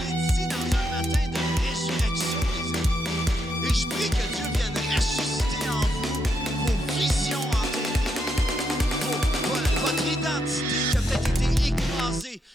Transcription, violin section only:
0.08 0.64 F#5 medium
0.72 1.27 G5 loud
1.35 1.91 B5 loud
1.99 2.76 D6 loud
2.84 3.40 D6 loud
3.48 4.04 D6 medium
4.12 4.68 F#5 loud
4.76 5.32 A5 loud
5.40 6.17 B5 loud
6.25 6.81 A5 medium
6.89 7.44 F#5 loud
7.53 8.08 A5 loud
8.16 8.72 C6 loud
8.80 9.57 D6 loud
9.65 10.08 E6 loud

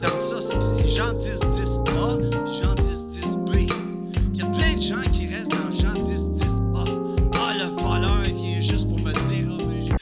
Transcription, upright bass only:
0.54 1.34 G#1 medium
1.44 1.84 A#1 medium
1.91 2.15 A#1 medium
2.19 2.33 A#1 medium
2.65 2.79 A#1 medium
2.80 3.20 D#2 medium
3.55 3.69 F2 medium
4.18 4.57 G2 medium
4.63 5.02 D2 medium
5.08 5.32 D#2 medium
6.00 6.39 D#2 medium
6.44 6.84 G#1 medium
7.19 7.33 A#1 medium
7.82 8.21 G#1 medium
8.26 8.66 G#2 loud
8.71 9.11 G#1 medium
9.18 9.42 C2 medium
9.63 9.92 A#1 medium
9.92 9.98 C2 medium

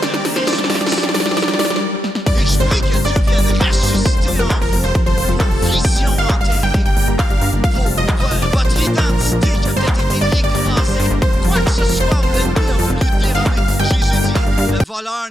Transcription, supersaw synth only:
0.03 0.24 D5 loud
0.36 0.46 C5 medium
0.47 0.68 D5 loud
0.70 0.90 D5 loud
0.92 1.13 D5 loud
1.14 1.35 D5 loud
1.37 1.58 D5 loud
1.59 1.80 D5 loud
2.27 2.48 D5 loud
2.60 2.75 C5 medium
2.82 2.97 C5 medium
3.05 3.19 D5 medium
3.27 3.49 D5 loud
3.61 3.90 C5 medium
4.06 4.27 C5 loud
4.39 4.54 A#4 medium
4.62 4.76 A#4 medium
4.84 4.99 C5 medium
5.06 5.28 C5 loud
5.40 5.69 A4 medium
5.85 6.06 G5 loud
6.18 6.33 F5 medium
6.41 6.55 F5 medium
6.63 6.78 G5 medium
6.85 7.07 G5 loud
7.19 7.48 F5 medium
7.64 7.86 F5 loud
7.97 8.12 D#5 medium
8.20 8.34 D#5 medium
8.42 8.57 D5 medium
8.64 8.86 C5 loud
8.98 9.27 A#4 medium
9.43 9.65 D5 loud
9.76 9.91 C5 medium
9.99 10.13 C5 medium
10.21 10.36 D5 medium
10.44 10.65 D5 loud
10.77 11.06 C5 medium
11.22 11.44 C5 loud
11.56 11.70 A#4 medium
11.78 11.92 A#4 medium
12.00 12.15 C5 medium
12.23 12.44 C5 loud
12.56 12.85 A4 loud
13.01 13.23 G5 loud
13.35 13.49 F5 medium
13.57 13.72 F5 medium
13.80 13.94 G5 medium
14.02 14.24 G5 loud
14.35 14.64 F5 loud
14.80 14.84 G5 loud

